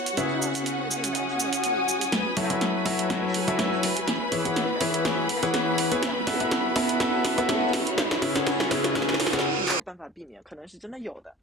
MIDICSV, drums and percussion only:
0, 0, Header, 1, 2, 480
1, 0, Start_track
1, 0, Tempo, 487805
1, 170, Time_signature, 4, 2, 24, 8
1, 9641, End_track
2, 0, Start_track
2, 0, Title_t, "Drums"
2, 63, Note_on_c, 9, 42, 64
2, 68, Note_on_c, 9, 82, 43
2, 161, Note_off_c, 9, 42, 0
2, 167, Note_off_c, 9, 82, 0
2, 170, Note_on_c, 9, 42, 55
2, 175, Note_on_c, 9, 82, 33
2, 268, Note_off_c, 9, 42, 0
2, 274, Note_off_c, 9, 82, 0
2, 416, Note_on_c, 9, 82, 78
2, 514, Note_off_c, 9, 82, 0
2, 542, Note_on_c, 9, 42, 68
2, 547, Note_on_c, 9, 82, 44
2, 640, Note_off_c, 9, 42, 0
2, 646, Note_off_c, 9, 82, 0
2, 650, Note_on_c, 9, 42, 51
2, 656, Note_on_c, 9, 82, 33
2, 749, Note_off_c, 9, 42, 0
2, 754, Note_off_c, 9, 82, 0
2, 895, Note_on_c, 9, 82, 75
2, 994, Note_off_c, 9, 82, 0
2, 1022, Note_on_c, 9, 42, 63
2, 1027, Note_on_c, 9, 82, 42
2, 1120, Note_off_c, 9, 42, 0
2, 1126, Note_off_c, 9, 82, 0
2, 1131, Note_on_c, 9, 42, 52
2, 1136, Note_on_c, 9, 82, 32
2, 1229, Note_off_c, 9, 42, 0
2, 1235, Note_off_c, 9, 82, 0
2, 1375, Note_on_c, 9, 82, 80
2, 1474, Note_off_c, 9, 82, 0
2, 1502, Note_on_c, 9, 42, 64
2, 1507, Note_on_c, 9, 82, 43
2, 1600, Note_off_c, 9, 42, 0
2, 1606, Note_off_c, 9, 82, 0
2, 1610, Note_on_c, 9, 42, 53
2, 1615, Note_on_c, 9, 82, 31
2, 1708, Note_off_c, 9, 42, 0
2, 1714, Note_off_c, 9, 82, 0
2, 1855, Note_on_c, 9, 82, 76
2, 1954, Note_off_c, 9, 82, 0
2, 1981, Note_on_c, 9, 42, 65
2, 1987, Note_on_c, 9, 82, 42
2, 2080, Note_off_c, 9, 42, 0
2, 2085, Note_off_c, 9, 82, 0
2, 2090, Note_on_c, 9, 38, 49
2, 2090, Note_on_c, 9, 42, 52
2, 2188, Note_off_c, 9, 38, 0
2, 2188, Note_off_c, 9, 42, 0
2, 2329, Note_on_c, 9, 46, 101
2, 2428, Note_off_c, 9, 46, 0
2, 2461, Note_on_c, 9, 42, 68
2, 2559, Note_off_c, 9, 42, 0
2, 2571, Note_on_c, 9, 38, 48
2, 2571, Note_on_c, 9, 42, 50
2, 2669, Note_off_c, 9, 38, 0
2, 2669, Note_off_c, 9, 42, 0
2, 2811, Note_on_c, 9, 46, 89
2, 2909, Note_off_c, 9, 46, 0
2, 2943, Note_on_c, 9, 42, 64
2, 3041, Note_off_c, 9, 42, 0
2, 3051, Note_on_c, 9, 38, 51
2, 3051, Note_on_c, 9, 42, 54
2, 3149, Note_off_c, 9, 38, 0
2, 3149, Note_off_c, 9, 42, 0
2, 3290, Note_on_c, 9, 46, 106
2, 3389, Note_off_c, 9, 46, 0
2, 3423, Note_on_c, 9, 42, 63
2, 3521, Note_off_c, 9, 42, 0
2, 3532, Note_on_c, 9, 38, 54
2, 3532, Note_on_c, 9, 42, 53
2, 3630, Note_off_c, 9, 38, 0
2, 3630, Note_off_c, 9, 42, 0
2, 3771, Note_on_c, 9, 46, 87
2, 3869, Note_off_c, 9, 46, 0
2, 3903, Note_on_c, 9, 42, 66
2, 4001, Note_off_c, 9, 42, 0
2, 4010, Note_on_c, 9, 38, 57
2, 4010, Note_on_c, 9, 42, 52
2, 4109, Note_off_c, 9, 38, 0
2, 4109, Note_off_c, 9, 42, 0
2, 4250, Note_on_c, 9, 46, 106
2, 4348, Note_off_c, 9, 46, 0
2, 4382, Note_on_c, 9, 42, 66
2, 4481, Note_off_c, 9, 42, 0
2, 4490, Note_on_c, 9, 38, 61
2, 4490, Note_on_c, 9, 42, 50
2, 4589, Note_off_c, 9, 38, 0
2, 4589, Note_off_c, 9, 42, 0
2, 4729, Note_on_c, 9, 46, 93
2, 4828, Note_off_c, 9, 46, 0
2, 4862, Note_on_c, 9, 42, 65
2, 4960, Note_off_c, 9, 42, 0
2, 4970, Note_on_c, 9, 38, 64
2, 4970, Note_on_c, 9, 42, 53
2, 5068, Note_off_c, 9, 38, 0
2, 5068, Note_off_c, 9, 42, 0
2, 5208, Note_on_c, 9, 46, 107
2, 5307, Note_off_c, 9, 46, 0
2, 5340, Note_on_c, 9, 42, 64
2, 5439, Note_off_c, 9, 42, 0
2, 5449, Note_on_c, 9, 38, 68
2, 5449, Note_on_c, 9, 42, 51
2, 5548, Note_off_c, 9, 38, 0
2, 5548, Note_off_c, 9, 42, 0
2, 5689, Note_on_c, 9, 46, 90
2, 5787, Note_off_c, 9, 46, 0
2, 5821, Note_on_c, 9, 42, 64
2, 5920, Note_off_c, 9, 42, 0
2, 5929, Note_on_c, 9, 38, 74
2, 5929, Note_on_c, 9, 42, 49
2, 6028, Note_off_c, 9, 38, 0
2, 6028, Note_off_c, 9, 42, 0
2, 6170, Note_on_c, 9, 38, 73
2, 6170, Note_on_c, 9, 46, 112
2, 6268, Note_off_c, 9, 38, 0
2, 6268, Note_off_c, 9, 46, 0
2, 6301, Note_on_c, 9, 42, 62
2, 6399, Note_off_c, 9, 42, 0
2, 6410, Note_on_c, 9, 38, 78
2, 6410, Note_on_c, 9, 42, 51
2, 6508, Note_off_c, 9, 38, 0
2, 6508, Note_off_c, 9, 42, 0
2, 6649, Note_on_c, 9, 38, 78
2, 6649, Note_on_c, 9, 46, 93
2, 6748, Note_off_c, 9, 38, 0
2, 6748, Note_off_c, 9, 46, 0
2, 6782, Note_on_c, 9, 42, 62
2, 6880, Note_off_c, 9, 42, 0
2, 6889, Note_on_c, 9, 38, 81
2, 6889, Note_on_c, 9, 42, 51
2, 6988, Note_off_c, 9, 38, 0
2, 6988, Note_off_c, 9, 42, 0
2, 7129, Note_on_c, 9, 38, 83
2, 7129, Note_on_c, 9, 46, 110
2, 7228, Note_off_c, 9, 38, 0
2, 7228, Note_off_c, 9, 46, 0
2, 7261, Note_on_c, 9, 42, 64
2, 7360, Note_off_c, 9, 42, 0
2, 7369, Note_on_c, 9, 38, 88
2, 7369, Note_on_c, 9, 42, 50
2, 7467, Note_off_c, 9, 38, 0
2, 7467, Note_off_c, 9, 42, 0
2, 7610, Note_on_c, 9, 38, 89
2, 7610, Note_on_c, 9, 46, 96
2, 7708, Note_off_c, 9, 38, 0
2, 7708, Note_off_c, 9, 46, 0
2, 7742, Note_on_c, 9, 42, 60
2, 7841, Note_off_c, 9, 42, 0
2, 7850, Note_on_c, 9, 38, 92
2, 7850, Note_on_c, 9, 42, 50
2, 7949, Note_off_c, 9, 38, 0
2, 7949, Note_off_c, 9, 42, 0
2, 7982, Note_on_c, 9, 38, 81
2, 8080, Note_off_c, 9, 38, 0
2, 8090, Note_on_c, 9, 38, 94
2, 8090, Note_on_c, 9, 46, 110
2, 8188, Note_off_c, 9, 38, 0
2, 8188, Note_off_c, 9, 46, 0
2, 8222, Note_on_c, 9, 38, 85
2, 8222, Note_on_c, 9, 42, 63
2, 8320, Note_off_c, 9, 38, 0
2, 8320, Note_off_c, 9, 42, 0
2, 8330, Note_on_c, 9, 38, 97
2, 8330, Note_on_c, 9, 42, 50
2, 8429, Note_off_c, 9, 38, 0
2, 8429, Note_off_c, 9, 42, 0
2, 8463, Note_on_c, 9, 38, 84
2, 8562, Note_off_c, 9, 38, 0
2, 8571, Note_on_c, 9, 38, 100
2, 8571, Note_on_c, 9, 46, 95
2, 8669, Note_off_c, 9, 38, 0
2, 8669, Note_off_c, 9, 46, 0
2, 8702, Note_on_c, 9, 38, 88
2, 8702, Note_on_c, 9, 42, 61
2, 8800, Note_off_c, 9, 38, 0
2, 8800, Note_off_c, 9, 42, 0
2, 8810, Note_on_c, 9, 38, 101
2, 8810, Note_on_c, 9, 42, 51
2, 8876, Note_off_c, 9, 38, 0
2, 8876, Note_on_c, 9, 38, 93
2, 8909, Note_off_c, 9, 42, 0
2, 8942, Note_off_c, 9, 38, 0
2, 8942, Note_on_c, 9, 38, 91
2, 8997, Note_off_c, 9, 38, 0
2, 8997, Note_on_c, 9, 38, 93
2, 9050, Note_off_c, 9, 38, 0
2, 9050, Note_on_c, 9, 38, 101
2, 9050, Note_on_c, 9, 46, 114
2, 9117, Note_off_c, 9, 38, 0
2, 9117, Note_on_c, 9, 38, 91
2, 9148, Note_off_c, 9, 46, 0
2, 9183, Note_off_c, 9, 38, 0
2, 9183, Note_on_c, 9, 38, 92
2, 9183, Note_on_c, 9, 42, 62
2, 9238, Note_off_c, 9, 38, 0
2, 9238, Note_on_c, 9, 38, 94
2, 9282, Note_off_c, 9, 42, 0
2, 9336, Note_off_c, 9, 38, 0
2, 9531, Note_on_c, 9, 39, 85
2, 9630, Note_off_c, 9, 39, 0
2, 9641, End_track
0, 0, End_of_file